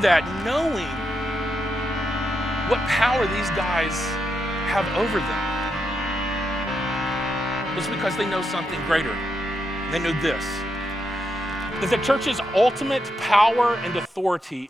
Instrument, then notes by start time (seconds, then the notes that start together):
pipe organ
0.02 F#1 F#2 A3 C4 D4
0.96 A4
1.93 D5
2.89 G1 G2 G3 A#3 D4 D5
3.82 A#4
4.76 G1 G2 G3 C4 D#4 C5
5.70 G1 G2 G3 A#3 D4 D5
6.65 C2 C3 G3 C4 D#4 C5
7.63 D3 F#3 C4 D#4 A4
8.66 G1 G2 G3 A#3 D4 G4
11.70 D2 D3 A3 F4 A4
12.19 A#2
12.67 C3
13.16 A#2
13.67 C3 D5